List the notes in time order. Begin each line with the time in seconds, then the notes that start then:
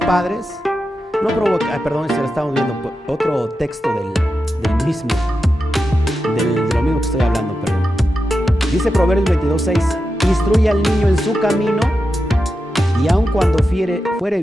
0.01 F3 D4 E4 F4
0.65 G4
1.14 A4
1.29 F3 D4 E4
1.46 A4
1.60 A#3 D4 G4 A#4
2.09 A#3 D4 F4 G4
2.56 A#3 D4 G4
3.20 A4
3.84 A#4
4.15 D2 D3 F3 D4 E4 F4 A4, kick, closed hi-hat
4.48 closed hi-hat, cabasa
4.64 C2 F3 D4 E4, kick
4.80 cross-stick, closed hi-hat
5.10 A1 F3 D4 E4 F4, snare, clap, closed hi-hat, cabasa
5.29 high woodblock
5.43 D2, kick, closed hi-hat
5.61 high woodblock
5.75 G4, kick, snare, clap, closed hi-hat, cabasa
5.92 D2
6.07 cross-stick, snare, closed hi-hat
6.24 A4, high woodblock
6.39 F3 D4 E4, closed hi-hat, cabasa
6.56 A4
6.71 A#1 A#3 D4 G4 A#4, kick, closed hi-hat
7.03 closed hi-hat, cabasa
7.20 A#1 A#3 D4 F4 G4
7.35 cross-stick, closed hi-hat
7.67 F2 A#3 D4 G4, closed hi-hat, cabasa
7.84 high woodblock
7.99 A1, kick, closed hi-hat
8.16 high woodblock
8.31 A4, closed hi-hat, cabasa
8.48 A#1, kick
8.62 cross-stick, snare, clap, closed hi-hat
8.80 high woodblock
8.94 A#1 A#4, closed hi-hat, cabasa
9.26 D2 D3 F3 D4 E4 F4 A4, kick, closed hi-hat
9.58 closed hi-hat, cabasa
9.75 C2 F3 D4 E4, kick
9.90 cross-stick, closed hi-hat
10.21 A1 F3 D4 E4 F4, snare, clap, closed hi-hat, cabasa
10.40 high woodblock
10.54 D2, kick, closed hi-hat
10.71 high woodblock
10.85 G4, kick, snare, clap, closed hi-hat, cabasa
11.03 D2
11.18 cross-stick, snare, closed hi-hat
11.35 A4, high woodblock
11.49 F3 D4 E4, closed hi-hat, cabasa
11.67 A4
11.82 A#1 A#3 D4 G4 A#4, kick, closed hi-hat
12.14 closed hi-hat, cabasa
12.30 A#1 A#3 D4 F4 G4, kick
12.46 closed hi-hat
12.76 F2 A#3 D4 G4, snare, clap, closed hi-hat, cabasa
12.95 high woodblock
13.09 A1, kick, closed hi-hat
13.27 high woodblock
13.41 A4, kick, closed hi-hat, cabasa
13.58 A#1, kick
14.05 A#4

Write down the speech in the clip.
padres, no provoca, perdón, se lo estamos viendo, otro texto del, mismo, del, de lo mismo que estoy hablando, perdón. Dice Proverbios 22.6, instruye al niño en su camino y aun cuando fuere